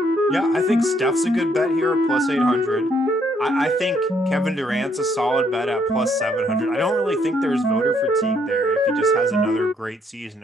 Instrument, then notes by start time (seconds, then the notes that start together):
clarinet
0.02 E4
0.16 G#4
0.29 C#4
0.42 E4
0.55 F#4
0.69 A#3
0.84 F#4
0.99 G4
1.11 E4
1.25 A#3
1.39 E4
1.54 F#4
1.67 E4
1.81 F#4
1.93 E4
2.08 D4
2.22 C#4
2.36 B3
2.52 F#4
2.66 G#4
2.78 E4
2.90 C4
3.08 A4
3.21 C5
3.35 G#4
3.49 C#4
3.65 B4
3.80 C#5
3.96 A4
4.09 F#3
4.68 G#3
4.83 F#4
4.98 A4
5.14 G#4
5.30 B4
5.46 F#4
5.62 G#4
5.76 A4
5.89 A3
6.07 C#5
6.20 D5
6.33 B4
6.48 A3
6.61 E4
6.76 C#5
6.89 B4
7.04 G#4
7.17 E4
7.32 C#4
7.47 B3
7.63 A3
7.80 B4
7.94 C#5
8.08 A4
8.22 A3
8.36 D4
8.49 B4
8.63 A4
8.76 C#5
8.89 D4
9.02 A4
9.17 B4
9.31 G#3
9.46 E4
9.58 F#4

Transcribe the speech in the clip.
yeah, I think Steph's a good bet here at plus 800. I, I think Kevin Durant's a solid bet at plus 700. I don't really think there's voter fatigue there if he just has another great season